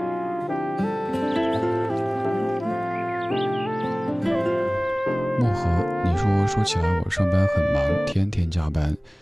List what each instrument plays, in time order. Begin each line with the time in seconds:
Already playing: upright piano F#3 C#4 D#4 F4 G#4, flugelhorn F4
0.48 upright piano F3 C4 D4 E4 G4, flugelhorn G4
0.84 flugelhorn A4
1.90 flugelhorn G4
2.24 upright piano F3 C4 D4 G4 E5
2.60 flugelhorn F4
3.30 upright piano C3 F3 A3 D4 D#4 G4, flugelhorn G4
3.66 flugelhorn A4
4.31 flugelhorn D5
4.35 flugelhorn C5
5.06 upright piano C3 F3 A3 D4 D#4 G4
5.42 flugelhorn F4
5.77 upright piano D3 A#3 C4 A4
6.13 flugelhorn G4
6.69 flugelhorn A4
6.83 flugelhorn A#4
7.18 flugelhorn D5
7.88 upright piano D3 A#3 C4 A4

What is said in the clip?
漠河，你说说起来，我上班很忙，天天加班。